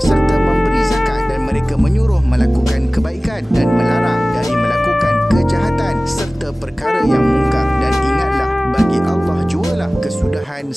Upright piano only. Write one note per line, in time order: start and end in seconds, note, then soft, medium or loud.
0.03 3.54 D#3 soft
0.03 2.36 A3 soft
0.03 3.55 C4 soft
0.07 3.56 D4 soft
0.07 3.57 G4 medium
2.38 3.54 A3 soft
2.38 3.55 B3 soft
2.38 3.56 F4 soft
3.51 7.03 F3 soft
3.51 7.02 A#3 soft
3.56 5.30 C4 soft
3.56 5.30 D4 soft
3.61 7.08 C5 soft
5.31 7.04 C4 soft
5.31 7.05 D4 soft
5.31 7.06 E4 soft
5.31 7.07 D5 soft
7.00 8.76 D#3 soft
7.00 8.77 A#3 soft
7.06 8.78 C4 soft
7.06 8.80 D4 soft
7.11 8.80 G4 soft
8.79 10.44 F3 soft
8.79 10.44 A3 soft
8.79 10.44 C4 soft
8.79 10.44 D#4 soft
8.79 10.44 G4 soft
9.66 10.21 D5 soft
9.95 10.40 C5 soft
10.23 10.44 A4 soft